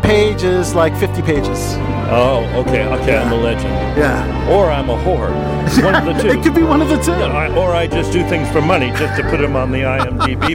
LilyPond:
<<
  \new Staff \with { instrumentName = "String section" } { \time 6/8 \key g \minor \tempo 4. = 46 << { bes'8 g'8 fis'8 f'8 f'8 g'8 | g'4 g'8 a'4 bes'8 | a'8 fis'16 g'16 a'8 c''8. bes'16 a'8 | g'2 r4 | } \\ { <d' g'>4. <b d'>4. | <c' ees'>4. <c' ees'>4. | <d' fis'>4. <fis' a'>4. | <bes d'>2 r4 | } >> }
  \new Staff \with { instrumentName = "Upright piano" } { \time 6/8 \key g \minor <bes d' g' a' bes'>4 r8 <d' f' g' bes' b'>4 r8 | <c' ees' g' b' c''>4 r8 <bes c' ees' g' a'>4 r8 | <a d' fis' a'>4 r8 <a d' fis' a'>4 r8 | <bes d' g' bes'>4 r8 <a bes d' g' a'>4 r8 | }
  \new Staff \with { instrumentName = "Upright piano" } { \clef bass \time 6/8 \key g \minor g,4. g,4. | c4. r4. | d4. r4. | g,4. r4. | }
  \new Staff \with { instrumentName = "Fingered electric bass" } { \clef bass \time 6/8 \key g \minor g,,4. g,,4 b,,8 | c,4. c,4 cis,8 | d,4. d,4 fis,,8 | g,,4. g,,4 fis,,8 | }
>>